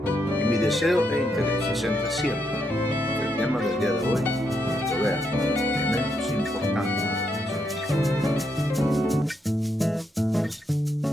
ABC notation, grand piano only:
X:1
M:3/4
L:1/8
Q:1/4=137
K:G
V:1 name="Grand piano"
[G,,B,DG]6 | [B,,,B,DG]6 | [A,,,CE]6 | [C,,A,CE]6 |
[D,,A,CD]6 | [G,,G,B,D]6 | [C,,G,CE]4 [D,,F,CD]2 |]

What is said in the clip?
y mi deseo e interés se centra siempre en que el tema del día de hoy me provea elementos importantes de reflexión.